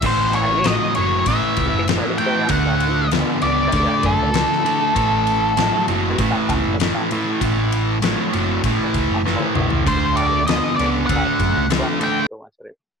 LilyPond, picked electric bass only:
\new Staff \with { instrumentName = "Picked electric bass" } { \clef bass \time 4/4 \key a \major \tempo 4 = 98 a,,4. fis,,8 a,,16 r16 cis,16 fis,,8 r8. | d,4. cis,8 d,16 r16 fis,16 cis,8 r8. | a,,4. fis,,8 a,,16 r16 cis,16 fis,,8 r8. | a,,4. fis,,8 a,,16 r16 cis,16 fis,,8 r16 b,,16 cis,16 |
d,4. cis,8 d,16 r16 fis,16 cis,8 r8. | }